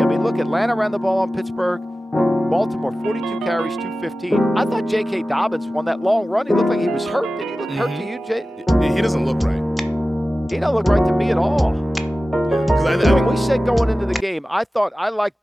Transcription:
Already playing: D#3 F#3 A#3
0.00 C#4 F4
2.12 D#3 F#3 A#3
2.17 C#4 F4
3.04 C#4 A#4
3.23 F4 C#5
3.41 F#4 D#5
3.59 F4 C#5
3.78 C#4 A#4
4.31 E3 G#3 A#3
4.35 C4 G4
6.49 F3 G#3 B3
6.53 D#4 E4
6.61 F4
6.87 G#4 F5
7.06 D#5
7.24 F4 C#5
7.41 D#4 B4
7.59 C#4 A#4
7.77 B3 G#4
8.67 D#2 F#3 A#3 C#4, kick, closed hi-hat
8.71 D#4 F4
9.40 kick, closed hi-hat
9.77 finger snap, closed hi-hat
10.49 E2, closed hi-hat
10.84 D#2 F#3 A#3 C#4, kick, closed hi-hat
10.89 D#4 F4
10.97 F#4
11.58 kick, closed hi-hat
11.95 finger snap, closed hi-hat
12.33 F4 A#4 D#5
12.51 G#4 C#5
12.68 C#2 A#4 D#5 A#5, kick, closed hi-hat
12.88 F4 A#4
13.03 C2 G#3 A#3 C4, kick, closed hi-hat
13.08 E4 G4
13.77 kick, closed hi-hat
14.14 finger snap, closed hi-hat

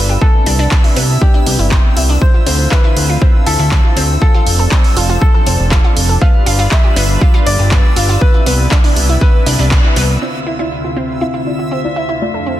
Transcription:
Already playing: G1 G3 D4 F4 B4 E6
0.09 G4
0.21 C3 B3 E4 A4, kick
0.46 C2 D4, open hi-hat
0.59 D4
0.71 kick, clap
0.84 E4, open hi-hat
0.96 C2 B3, open hi-hat
1.21 D4 G4, kick
1.34 D4
1.46 C2 D4, open hi-hat
1.59 G1 E4
1.71 C5, kick, clap
1.97 C2 E4, open hi-hat
2.09 D4
2.21 D3 C4 E4 F4 C5, kick
2.34 F4
2.46 D2 C4, open hi-hat
2.71 E4 B4, kick, clap
2.84 E4
2.97 D2, open hi-hat
3.09 F4
3.22 C4, kick
3.46 D2 E4 A4, open hi-hat
3.59 D2 E4
3.71 kick, clap
3.84 F4
3.96 D2 C4, open hi-hat
4.22 F3 D4 F4 A4, kick
4.34 F4
4.46 F1, open hi-hat
4.59 A4
4.71 C4, kick, clap
4.84 open hi-hat
4.96 F1 F4, open hi-hat
5.09 F4
5.21 A4, kick
5.34 A4
5.46 F1 C4, open hi-hat
5.59 F1
5.71 F4, kick, clap
5.84 F4
5.97 F1, open hi-hat
6.09 A4
6.21 G3 B3 F4 B4 F5, kick
6.46 G1 F4, open hi-hat
6.59 F4
6.71 E5, kick, clap
6.84 G4
6.96 G1 B3, open hi-hat
7.21 F4, kick
7.34 F4
7.46 G1 D5, open hi-hat
7.59 G1 G4
7.71 B3, kick, clap
7.96 G1 F4, open hi-hat
8.09 F4
8.21 C3 B3 E4 B4, kick
8.34 E4
8.46 C2 B3, open hi-hat
8.71 D4, kick, clap
8.84 D4, open hi-hat
8.96 C2, open hi-hat
9.09 E4
9.21 B3 B4, kick
9.46 C2 D4, open hi-hat
9.59 C2 D4
9.71 kick, clap
9.84 E4
9.96 C2 B3, open hi-hat
10.21 D2 C3 C4 E4 F4 D5 E5, crash
10.46 E4
10.59 C4 E4 F4 D5
10.72 cabasa
10.84 F4, cabasa
10.96 C4 E4 F4 F5
11.10 cabasa
11.21 C4 E4 F4 F5, cabasa
11.34 E4
11.46 C4 E4 F4 D5
11.59 F4, cabasa
11.71 C4, cabasa
11.84 C4 E4 F4 D5
11.96 E4
12.09 E4, cabasa
12.21 F2 D3 A3 F4 D5, cabasa
12.34 A4, cabasa
12.46 C4

